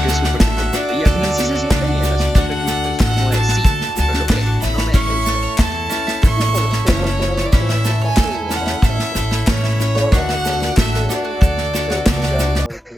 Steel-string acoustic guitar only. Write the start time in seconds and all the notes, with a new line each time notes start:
Already playing: D3 A3 D4 F#4
0.73 A3 D4 F#4
1.37 A3 D4 F#4
1.71 A3 D4 F#4
2.02 A3 D4 F#4
2.35 D3 A3 D4 F#4
3.32 A3 D4 F#4
3.96 A3 D4 F#4
4.30 D3 A3 D4 F#4
4.62 A3 C#4 E4
4.93 A2 E3 A3 C#4 E4
5.91 A3 C#4 E4
6.55 A3 C#4 E4
6.86 E3 A3 C#4 E4
7.21 A3 C#4 E4
7.53 A2 E3 A3 C#4 E4
8.49 A3 C#4 E4
9.14 A3 C#4 E4
9.47 E3 A3 C#4 E4
9.80 A3 C#4 E4
10.12 D3 A3 D4 F#4
11.10 A3 D4 F#4
11.74 A3 D4 F#4
12.08 A3 D4 F#4
12.40 A3 D4 F#4